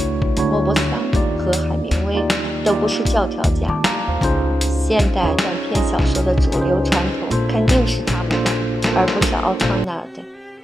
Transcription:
Already playing: C#2 A3 D4 E4 F#4 C#5
0.22 kick
0.36 D2 A3 D4 E4 F#4 C#5, closed hi-hat
0.76 snare, closed hi-hat
1.13 D#2 A#3 D#4 F4 G4 D5, kick, closed hi-hat
1.53 closed hi-hat
1.91 D#2, snare, closed hi-hat
2.14 A#3 D#4 F4 G4 D5
2.30 snare, closed hi-hat
2.66 A#3 D#4 F4 G4 D5, closed hi-hat
2.92 snare
3.05 kick, closed hi-hat
3.44 D#2, kick, closed hi-hat
3.68 D#3 A5 D6
3.84 F5 A#5, muted upright bass stroke, snare, closed hi-hat
4.07 D#2 C5 F5
4.21 C#2 C#4 D#4 F4 G#4 C5, kick, closed hi-hat
4.61 closed hi-hat
4.99 kick, snare, closed hi-hat
5.21 D#2 C#4 D#4 F4 G#4 C#5
5.39 snare, closed hi-hat
5.74 C#4 D#4 F4 G#4 D#5, muted upright bass stroke, kick, closed hi-hat
5.99 C2, kick, snare
6.15 closed hi-hat
6.38 kick
6.52 C#2 C#4 D#4 F4 G#4 B4, closed hi-hat
6.61 C5
6.92 snare, closed hi-hat
7.30 A#1 A#3 D4 F4 A4 C5, closed hi-hat
7.68 kick, snare, closed hi-hat
8.07 A#1, snare, closed hi-hat
8.30 A#3 D4 F4 A4 C5, snare
8.46 snare, closed hi-hat
8.82 A#3 D4 F4, snare, closed hi-hat
8.87 A4 A#4
8.94 C5
9.08 snare
9.21 kick, snare, closed hi-hat
9.60 A#1 A#3 D4 F4 A4 C5, snare, closed hi-hat

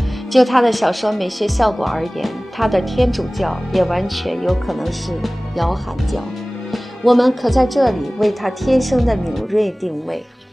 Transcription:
Already playing: G#3 C#4
0.00 F#1 D#4 F4 A#4 F5 G#5 D#6
0.36 closed hi-hat
0.74 snare, closed hi-hat
1.12 closed hi-hat
1.47 G#3 C#4 D4 F#4 B4 G#5 D6, kick, closed hi-hat
1.86 B1, closed hi-hat
2.05 closed hi-hat
2.23 snare, closed hi-hat
2.60 E1 G#3 B3 D#4 F#4 A#4 F#5 G#5 D#6, closed hi-hat
2.99 kick, closed hi-hat
3.36 E1, closed hi-hat
3.74 snare, closed hi-hat
4.10 E2, closed hi-hat
4.47 B3 C#4 D#4 F#4 A#4 A#5 C#6, kick, closed hi-hat
4.68 snare
4.86 G#1, closed hi-hat
5.05 closed hi-hat
5.24 snare, closed hi-hat
5.61 C#2, kick, closed hi-hat
5.80 F#1
5.97 F#1 G#3 C#4 D#4 F4 A#4 F5 G#5 D#6, kick, closed hi-hat, crash
6.36 closed hi-hat
6.73 snare, closed hi-hat
7.12 closed hi-hat
7.47 G#3 C#4 D4 F#4 B4 D6, kick, closed hi-hat
7.86 B1, closed hi-hat
8.04 closed hi-hat
8.23 snare, closed hi-hat
8.43 F#4
8.60 E1 G#3 B3 D#4 F#4 A#4 F#5 D#6, closed hi-hat
8.99 kick, closed hi-hat
9.36 E1, closed hi-hat

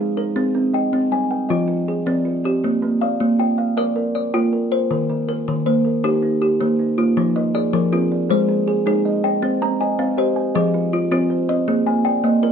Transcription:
Already playing: G#3 D#4 G#4 F5
0.17 D#4 A#4
0.36 C4 G#4
0.55 C4
0.73 D#5 G5
0.93 C4
1.12 G3 G#5
1.31 G5
1.49 F3 F4 D#5
1.68 F4
1.88 G#4
2.06 F3 C4 D5
2.25 F4
2.44 C4 G4
2.64 A#3 F4
2.82 A#3
3.01 D5 F5
3.20 A#3
3.39 F4 G5
3.58 F5
3.77 A#4 D5
3.96 A#4
4.15 D5
4.34 A#3 F4 G5
4.53 A#4
4.72 F4 C5
4.91 D#3 A#4
5.10 D#3
5.29 A#4
5.48 D#3
5.66 A#3 C5
5.85 A#4
6.04 D#4 G4
6.22 D#4
6.42 G4
6.60 D#3 A#3 C5
6.79 D#4
6.98 A#3 F4
7.17 F3 D#4
7.36 F3 D#5
7.55 G#4 D5
7.73 F3 A#4
7.92 C4 F4 G#4
8.12 D5
8.30 G#3 G#4 C5
8.48 G#4
8.68 G#4
8.86 G#3 D#4 G#4
9.05 D#5
9.24 D#4 G5
9.42 C4 C5
9.62 C4 A#5
9.81 D#5 G#5
9.99 C4 F5
10.17 G4 C5 D#5
10.36 G#5
10.55 F3 G#4 D#5
10.74 F4
10.93 F4
11.11 F3 C4 F4
11.30 C5
11.49 C4 D#5
11.68 A#3 G#4
11.87 A#3 G#5
12.05 D5 G5
12.24 A#3 D#5
12.43 F4 A#4 D5

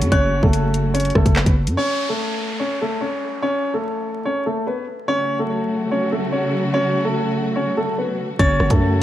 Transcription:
Already playing: C#3 F#3 A3 F#4
0.02 F#2, closed hi-hat
0.12 F#1 C#4 C#5 F#6, kick, closed hi-hat
0.43 F#1 A3 A4, kick
0.53 closed hi-hat
0.74 closed hi-hat
0.94 C#4 C#5, closed hi-hat
1.00 closed hi-hat
1.05 closed hi-hat
1.10 closed hi-hat
1.15 F#1 A3 A4, kick, cross-stick
1.26 F#1, kick, closed hi-hat
1.36 B3 B4, clap
1.46 F#1, kick, closed hi-hat
1.67 F#2, closed hi-hat
1.77 C#4 C#5, downlifter
2.09 A3 A4
2.60 C#4 C#5
2.81 A3 A4
3.01 C#4 C#5
3.42 C#4 C#5
3.74 A3 A4
4.25 C#4 C#5
4.46 A3 A4
4.67 B3 B4
5.08 C#3 F#3 A3 C#4 F#4 C#5
5.39 A3 A4
5.91 C#4 C#5
6.12 A3 A4
6.32 C#4 C#5
6.74 C#4 C#5
7.05 A3 A4
7.56 C#4 C#5
7.77 A3 A4
7.98 B3 B4
8.39 F#1 C#3 F#3 A3 C#4 F#4 C#5 A6, kick, closed hi-hat
8.60 F#1, cross-stick
8.70 F#2 A3 A4, kick, closed hi-hat

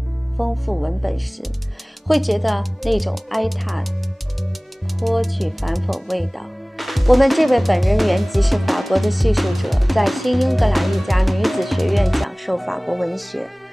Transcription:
Already playing: B1
1.45 F#1, closed hi-hat
1.54 closed hi-hat
1.62 closed hi-hat
1.79 closed hi-hat
1.97 closed hi-hat
2.06 F#2
2.14 closed hi-hat
2.23 closed hi-hat
2.31 closed hi-hat
2.48 closed hi-hat
2.66 closed hi-hat
2.83 F#1, closed hi-hat
2.92 closed hi-hat
3.00 F#2, closed hi-hat
3.17 closed hi-hat
3.34 closed hi-hat
3.44 F#2
3.52 closed hi-hat
3.61 closed hi-hat
3.69 closed hi-hat
3.86 closed hi-hat
4.03 closed hi-hat
4.21 F#1, closed hi-hat
4.30 closed hi-hat
4.38 F#2, closed hi-hat
4.55 closed hi-hat
4.72 closed hi-hat
4.82 F#2
4.89 closed hi-hat
4.99 closed hi-hat
5.07 closed hi-hat
5.24 closed hi-hat
5.41 closed hi-hat
5.58 F#1, closed hi-hat
5.68 closed hi-hat
5.76 F#2, closed hi-hat
5.93 closed hi-hat
6.10 closed hi-hat
6.19 F#2
6.79 snare
6.89 snare
6.97 F#1, kick, closed hi-hat, crash, ride
7.06 snare, closed hi-hat
7.14 snare, closed hi-hat, ride
7.23 ride
7.31 snare, closed hi-hat, ride
7.40 snare, ride
7.48 closed hi-hat, ride
7.58 F#2, snare
7.65 closed hi-hat, ride
7.75 closed hi-hat
7.83 kick, closed hi-hat, open hi-hat
8.00 snare, closed hi-hat, ride
8.09 snare
8.17 open hi-hat, ride
8.34 F#1, kick, closed hi-hat, ride
8.44 snare, closed hi-hat
8.52 F#2, snare, closed hi-hat, ride
8.69 snare, closed hi-hat, ride
8.78 snare
8.86 closed hi-hat, ride
8.95 F#2, snare
9.03 closed hi-hat, ride
9.13 closed hi-hat
9.21 kick, closed hi-hat, ride
9.38 snare, closed hi-hat, ride
9.47 snare
9.55 open hi-hat, ride
9.64 snare
9.72 F#1, kick, closed hi-hat, ride
9.81 snare, closed hi-hat
9.90 F#2, snare, closed hi-hat, ride
9.99 ride
10.07 snare, closed hi-hat, ride
10.16 snare, ride
10.24 closed hi-hat, ride
10.33 F#2, snare
10.41 closed hi-hat, ride
10.51 closed hi-hat
10.59 kick, closed hi-hat, open hi-hat
10.76 snare, closed hi-hat, ride
10.85 snare
10.93 open hi-hat, ride
11.10 F#1, kick, closed hi-hat, ride
11.19 snare, closed hi-hat
11.27 F#2, snare, closed hi-hat, ride
11.45 snare, closed hi-hat, ride
11.54 snare
11.62 closed hi-hat, ride
11.71 F#2, snare
11.79 closed hi-hat, ride
11.89 snare, closed hi-hat
11.97 kick, snare, closed hi-hat, ride
12.06 ride
12.14 C#2, snare, closed hi-hat

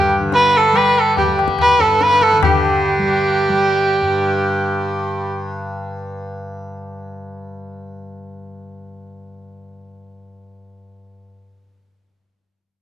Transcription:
Already playing: G2 D3 G3 G4
0.20 D3
0.32 B4, tabla te
0.54 A4, tabla te
0.72 G3, tabla na
0.77 B4
0.99 A4
1.17 G4, tabla tin, tabla ge
1.27 G3
1.39 tabla na
1.48 tabla ke
1.59 B4, tabla na, tabla ge
1.79 G2 A4, tabla te
2.01 B4, tabla te
2.11 tabla te
2.21 A4, tabla ke
2.31 D3, tabla te
2.43 G4, tabla na, tabla ge
2.47 D3
2.99 G3
3.49 G3
4.02 G2

